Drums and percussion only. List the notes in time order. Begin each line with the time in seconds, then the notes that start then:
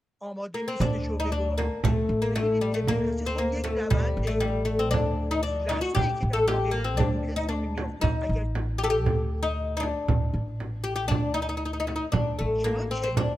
0.81 frame drum
1.59 frame drum
1.84 frame drum
2.36 frame drum
2.87 frame drum
3.65 frame drum
3.91 frame drum
4.42 frame drum
4.94 frame drum
5.71 frame drum
5.96 frame drum
6.48 frame drum
7.00 frame drum
7.78 frame drum
8.04 frame drum
8.55 frame drum
9.06 frame drum
9.83 frame drum
10.08 frame drum
10.60 frame drum
11.11 frame drum
11.88 frame drum
12.13 frame drum
12.66 frame drum
13.17 frame drum